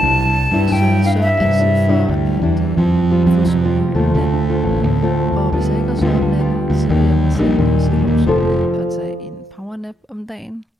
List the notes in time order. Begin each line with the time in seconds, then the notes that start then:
Already playing: A5
0.03 C2 C3 G3 D4 E4
0.51 G2 G3 D4 E4
0.72 G2 G3 G5
1.04 G3 D4 E4 F5
1.22 E5
1.40 G2 C3
1.60 G3 D4 E4
1.89 G3 D4 E4
2.09 D2 G3
2.42 E2 G3 D4 E4
2.77 F2 F3 G3 C4 F4
3.11 G3 C4 F4
3.26 F2
3.47 F2 C3
3.64 G3 C4 F4
3.95 D#2 A3 C4 F4
4.15 D2 D3
4.49 A3 C4 F4
4.64 A1
4.83 D2 A2
5.02 A3 C4 F4
5.32 D2
5.52 D2 D3 G3 B3 F4
6.01 D2 G3 B3 F4
6.21 D2 D3
6.39 G3 B3 F4
6.70 D2
6.90 D#2 D#3 G3 A#3 D#4
7.39 A#1 G3 A#3 D#4
7.58 D#2 A#2
7.91 G3 A#3 D#4
8.07 D#2
8.26 F1 F3 C4 F4 A4